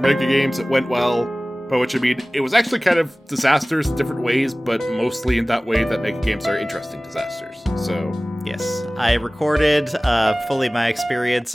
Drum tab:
HH |----------------|x-x-x-x-x-x-x-x-|x-x-x-x-x-x-x-x-|
SD |--------oo-oo-oo|----------------|----------------|
BD |----------------|o-----o-o-o-----|o-----o-o-o-----|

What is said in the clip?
mega games that went well. By which I mean, it was actually kind of disasters in different ways, but mostly in that way that mega games are interesting disasters. So Yes, I recorded uh, fully my experience